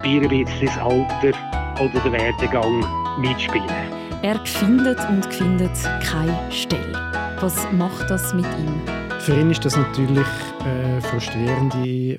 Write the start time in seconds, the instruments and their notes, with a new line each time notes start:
Already playing: steel-string acoustic guitar F#2, five-string banjo C#4 E4, resonator guitar played with a steel bar E5
0.04 five-string banjo A3
0.23 upright bass E1, steel-string acoustic guitar E2, five-string banjo E3
0.47 five-string banjo E4
0.66 steel-string acoustic guitar B2, mandolin B3 E4 B4 G#5, five-string banjo E4, resonator guitar played with a steel bar A5
0.90 five-string banjo E4, resonator guitar played with a steel bar G5
1.09 steel-string acoustic guitar C#3, mandolin B3 E4 B4 G#5, five-string banjo E4, resonator guitar played with a steel bar G#5
1.32 five-string banjo B3, resonator guitar played with a steel bar G5
1.52 upright bass D2, steel-string acoustic guitar D3, five-string banjo E3, resonator guitar played with a steel bar F#5
1.76 five-string banjo E4, resonator guitar played with a steel bar G#5
1.95 upright bass C#2, steel-string acoustic guitar G#2, mandolin A3 E4 D5 F#5, five-string banjo D4, resonator guitar played with a steel bar A5
2.19 five-string banjo A4, resonator guitar played with a steel bar A#5
2.38 upright bass D2, steel-string acoustic guitar F#2, mandolin A3 E4 D5 F#5, five-string banjo E4, resonator guitar played with a steel bar A5
2.62 five-string banjo A3, resonator guitar played with a steel bar A#5
2.81 upright bass E2, steel-string acoustic guitar E2, five-string banjo E4, resonator guitar played with a steel bar B5
3.05 five-string banjo B3
3.25 steel-string acoustic guitar E3 G#3 B3 E4, mandolin B3 E4 B4 G#5, five-string banjo E4
3.48 five-string banjo B3, steel-string acoustic guitar B3 E4, resonator guitar played with a steel bar A5
3.68 steel-string acoustic guitar E3 G#3 B3 E4, mandolin B3 E4 B4 G#5, five-string banjo E4, resonator guitar played with a steel bar G#5
3.92 five-string banjo E4
4.11 upright bass E2, steel-string acoustic guitar E2, five-string banjo E4
4.35 five-string banjo B3
4.54 steel-string acoustic guitar E3 G#3 B3 F#4, mandolin B3 F#4 E5 G#5, five-string banjo E4, resonator guitar played with a steel bar A#4
4.78 steel-string acoustic guitar B3 F#4, five-string banjo E4, resonator guitar played with a steel bar B4
4.97 steel-string acoustic guitar E3 G#3 B3 F#4, mandolin B3 F#4 E5 G#5, five-string banjo E4, resonator guitar played with a steel bar B4
5.22 five-string banjo B3
5.40 upright bass B1, steel-string acoustic guitar B2, five-string banjo B3, resonator guitar played with a steel bar G#4
5.65 five-string banjo E4
5.84 steel-string acoustic guitar E3 G#3 B3 F#4, mandolin B3 F#4 E5 G#5, five-string banjo E4, resonator guitar played with a steel bar B4
6.08 five-string banjo B3, steel-string acoustic guitar B3 F#4
6.27 steel-string acoustic guitar E3 G#3 B3 F#4, mandolin B3 F#4 E5 G#5, five-string banjo E4
6.51 five-string banjo E4
6.70 upright bass E2, steel-string acoustic guitar E2, five-string banjo E4, resonator guitar played with a steel bar A#4
6.94 five-string banjo B3, resonator guitar played with a steel bar B4
7.13 steel-string acoustic guitar E3 G#3 B3 F#4, mandolin B3 F#4 E5 G#5, five-string banjo E4, resonator guitar played with a steel bar B4
7.38 five-string banjo B3
7.56 steel-string acoustic guitar E3 G#3 B3 F#4, mandolin B3 F#4 E5 G#5, five-string banjo E4, resonator guitar played with a steel bar G#4
7.80 five-string banjo B3
8.00 upright bass B1, steel-string acoustic guitar B2, five-string banjo E4, resonator guitar played with a steel bar B4
8.24 five-string banjo B3
8.43 steel-string acoustic guitar E3 G#3 B3 F#4, mandolin B3 F#4 E5 G#5, five-string banjo E4
8.67 five-string banjo E4
8.86 steel-string acoustic guitar E3 G#3 B3 F#4, mandolin B3 F#4 E5 G#5, five-string banjo E4, resonator guitar played with a steel bar A#4
9.10 five-string banjo B3, resonator guitar played with a steel bar B4
9.30 upright bass A1, steel-string acoustic guitar A2, five-string banjo A3, resonator guitar played with a steel bar B4
9.54 five-string banjo C#4
9.72 steel-string acoustic guitar E3 B3 C#4 E4, five-string banjo A3, mandolin C#4 A4 E5 B5, resonator guitar played with a steel bar A4
9.98 five-string banjo C#4
10.16 steel-string acoustic guitar E3 B3 C#4 E4, mandolin C#4 A4 E5 B5, five-string banjo E4, resonator guitar played with a steel bar B4
10.41 five-string banjo A3
10.60 upright bass E1, steel-string acoustic guitar E2, five-string banjo A3
10.84 five-string banjo C#4
11.03 steel-string acoustic guitar G#3, five-string banjo A3, mandolin C#4 A4 E5 B5
11.27 five-string banjo C#4, resonator guitar played with a steel bar G#5
11.47 steel-string acoustic guitar F#2, mandolin C#4 A4 E5 B5, five-string banjo E4, resonator guitar played with a steel bar A5
11.70 five-string banjo A3, resonator guitar played with a steel bar E5